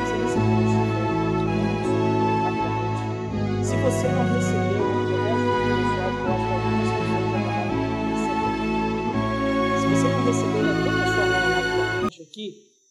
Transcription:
Already playing: A1 A2 E3 B3 C#4 E4 F#4 B4 B5
0.00 F#4 C#5
0.18 E4 E5
0.34 A1 A2 A3 E4 A4 C#5 A5
0.53 F#4 E5
0.73 E4 C#5
0.92 F#4 E5
1.09 A1 E3 E4 A4 C#5
1.29 F#4 E5
1.47 G#3 E4 G#4 B4 C#5 G#5
1.65 F#4 E5
1.83 A1 A3 C#4 E4 F#4 A4 C#5 A5
2.03 F#4 E5
2.21 E4 A4 C#5
2.41 F#4 E5
2.58 A1 E4 F#4 C#5
2.76 F#4 E5
2.94 E4 C#5
3.12 F#4 E5
3.30 G#1 G#2 B3 F#4 G#4 D#5
3.48 F#4 F#5
3.66 E3 E4 G#4 C#5 D#5 E5
3.85 F#4 F#5
4.03 G#1 D#3 F#3 F#4 G#4 D#5 F#5
4.22 F#4 F#5
4.41 G#4 D#5
4.60 F#4 F#5
4.78 G#1 B3 D#4 F#4 G#4 B4 D#5 B5
4.97 F#4 F#5
5.16 G#4 D#5
5.35 F#4 F#5
5.52 G#4 D#5
5.56 G#1
5.71 F#4 F#5
5.90 G#4 D#5
6.08 F#4 F#5
6.25 A1 A2 A3 E4 F#4 A4 C#5 A5
6.45 F#4 E5
6.62 E4 C#5
6.79 F#4 E5
6.98 A1 E3 E4 C#5
7.17 F#4 E5
7.34 G#3 E4 G#4 C#5 G#5
7.52 F#4 E5
7.69 A1 A3 C#4 E4 F#4 A4 C#5 A5
7.89 F#4 E5
8.06 E4 F#4 C#5
8.24 F#4 E5
8.42 A1 E4 A4 C#5
8.60 F#4 E5
8.77 E4 C#5
8.95 F#4 E5
9.12 A1 A2 C#4 E4 F#4 C#5 C#6
9.49 F#4
9.86 E3 E4 E5
10.23 F#4
10.59 C#4 E4 F#4 A4 D#5 F#5 F#6
10.98 C#5
11.31 F#4 B4
11.68 E4 A4
12.02 A1 A2 E3 D#4 F#4 D#5 D#6

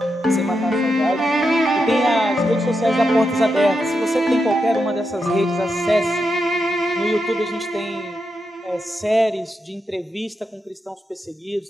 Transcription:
0.01 C5
0.24 G3 C4 A4
0.47 A3
0.72 C4 A4
1.18 D4 F5
1.42 C4 E4
1.65 D4 G5
1.90 D4 C5
2.15 C4
2.37 F3 A3 C5
2.85 C4 C5
3.09 C4 A4
3.33 C4
3.56 D4 A4
3.80 E4
4.27 C4
4.51 G5
4.75 C5
5.21 F3 F4
5.26 F4
5.30 F5

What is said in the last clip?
sem matar a saudade. E tem as redes sociais da Portas Abertas. Se você tem qualquer uma dessas redes, acesse. No YouTube a gente tem é, séries de entrevista com cristãos perseguidos.